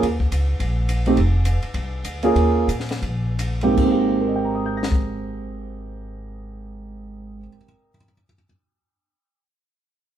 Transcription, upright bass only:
0.03 D#2
0.31 C#2
0.60 A#1
1.16 F1
1.63 muted upright bass stroke
1.74 C2
2.04 D2
2.35 D#2
2.68 A#2
3.02 A#1
3.77 G#1

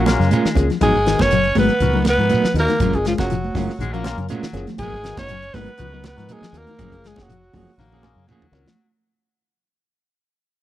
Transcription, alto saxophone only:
Already playing: F#4
0.83 G#4
1.22 C#5
1.59 B4
2.10 B4
2.59 A#4
2.95 G#4
3.07 F4
3.19 F#4
4.79 G#4
5.18 C#5
5.54 B4
6.07 B4
6.33 G#4
6.58 A#4
7.07 G#4
7.22 F#4

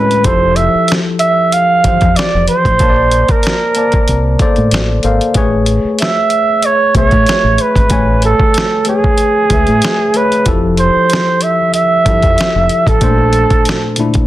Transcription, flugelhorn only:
Already playing: B4
0.25 C5
0.56 E5
1.20 E5
1.53 F5
2.17 D5
2.48 C5
3.31 A#4
6.01 E5
6.65 C#5
6.97 C#5
7.61 B4
8.25 A4
8.89 G#4
10.16 B4
10.79 C5
11.43 E5
11.75 E5
12.88 A4

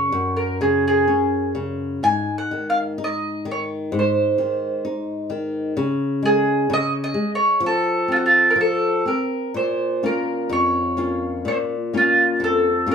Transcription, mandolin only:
Already playing: C#5
0.37 A#4
0.61 G#4
0.88 G#4
2.04 G#5
2.38 F#5
2.70 F5
3.04 D#5
3.51 C#5
3.99 C5
6.25 G#4
6.73 D#5
7.04 D#5
7.35 C#5
7.66 A4
8.12 F4
8.16 F#4
8.26 F4
8.50 A#4
8.61 A4
9.08 A#4
9.57 C5
10.06 A#4
10.53 C#5
11.48 C5
11.97 F4
12.44 A4

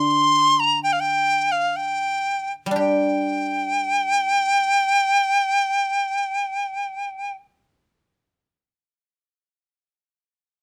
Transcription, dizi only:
Already playing: C6
0.60 A#5
0.83 G5
0.93 F5
1.00 G5
1.52 F5
1.76 G5
2.78 G5

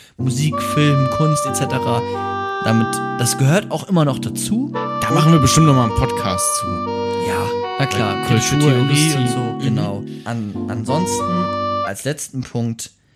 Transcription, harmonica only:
0.54 D5
1.50 G4
1.68 A#4
2.15 G4
4.75 A4 B4 D5
5.72 D5
5.89 A#4
6.22 D5
6.86 A#4
7.65 F#4
10.89 A#4
11.21 D5
11.86 F5

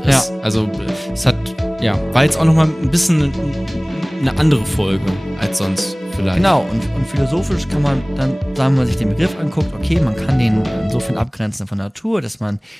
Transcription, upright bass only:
0.55 F#2
0.75 B1
1.09 A1
1.24 A1
1.79 F#1
3.19 E1
3.34 A1
3.68 E1
4.24 F#1
4.58 F#1
6.13 F#2
6.33 B1
6.68 A1
6.83 A1
7.38 F#1
8.78 E1
8.91 A1
9.61 F#1
9.81 C#2
10.16 F#1

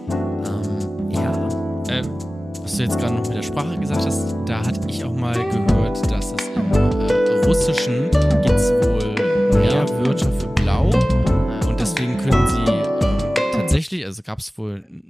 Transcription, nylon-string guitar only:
5.35 G4
6.75 A4
7.10 B4
8.15 D5
8.49 B4
9.19 B4
10.94 C5
12.33 E5
12.67 D5
13.02 D5
13.37 C5

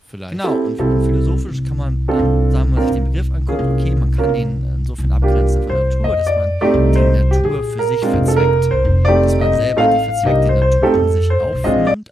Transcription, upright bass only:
0.78 C2
1.48 C2
2.19 C2
2.89 C2
3.59 C2
4.29 C2
4.98 C2
5.69 C2
6.05 F2
6.62 muted upright bass stroke
6.74 C2
7.43 A#1
8.13 F1
8.72 C2
8.85 F1
9.53 A1
10.23 C2
10.81 muted upright bass stroke
10.94 F2
11.40 D#2
11.53 B1
11.65 A#1

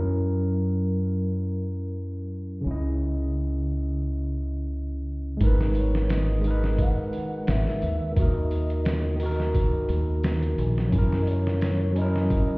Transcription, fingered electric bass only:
Already playing: F#2
2.66 C#2
5.41 G#1
7.49 G#1
7.83 D#2
8.17 D#2
9.55 C#2
9.89 D#2
10.58 A#1
10.93 F#2

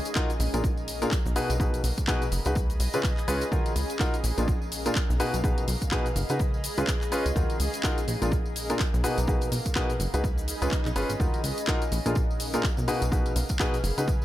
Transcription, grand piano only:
0.16 D#4 F4 F#4 A#4
0.54 A#2 D4 F4 G#4 A#4
1.02 A#2 D4 F4 G#4 A#4
1.36 B2 D#4 F#4 G#4 B4
1.60 B2 D#4 F#4 G#4 B4
2.08 B2 D#4 F#4 G#4 B4
2.46 D#4 F#4 G#4 B4
2.94 C#3 C#4 F4 G#4 B4
3.28 C#4 F4 G#4 B4
3.52 D#3 D#4 F4 F#4 A#4
4.00 D#4 F4 F#4 A#4
4.38 A#2 D4 F4 G#4 A#4
4.86 A#2 D4 F4 G#4 A#4
5.20 B2 D#4 F#4 G#4 B4
5.44 B2 D#4 F#4 G#4 B4
5.92 B2 D#4 F#4 G#4 B4
6.30 D#4 F#4 G#4 B4
6.78 C#3 C#4 F4 G#4 B4
7.12 C#4 F4 G#4 B4
7.36 D#3 D#4 F4 F#4 A#4
7.84 D#4 F4 F#4 A#4
8.22 A#2 D4 F4 G#4 A#4
8.70 A#2 D4 F4 G#4 A#4
9.04 B2 D#4 F#4 G#4 B4
9.28 B2 D#4 F#4 G#4 B4
9.76 B2 D#4 F#4 G#4 B4
10.14 D#4 F#4 G#4 B4
10.62 C#3 C#4 F4 G#4 B4
10.96 C#4 F4 G#4 B4
11.20 D#3 D#4 F4 F#4 A#4
11.68 D#4 F4 F#4 A#4
12.06 A#2 D4 F4 G#4 A#4
12.54 A#2 D4 F4 G#4 A#4
12.88 B2 D#4 F#4 G#4 B4
13.12 B2 D#4 F#4 G#4 B4
13.60 B2 D#4 F#4 G#4 B4
13.98 D#4 F#4 G#4 B4

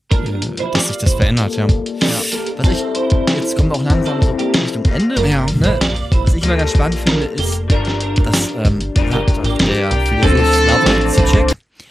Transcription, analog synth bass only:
5.17 G1
5.64 A1
5.80 A#1
6.12 A#1
6.43 D2
6.75 A#1
7.38 F1
7.70 G1
8.65 G1
8.96 F1
9.12 G1
9.43 A1
9.59 G1
9.91 C2
10.23 D2
10.86 A1
11.17 C2

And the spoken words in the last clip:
äh, dass sich das verändert, ja. Ja. Was ich, jetzt kommen wir auch langsam so Richtung Ende. Ja. Ne? Was ich immer ganz spannend finde, ist, dass ähm, sagt auch der Philosoph Slavoj Zizek,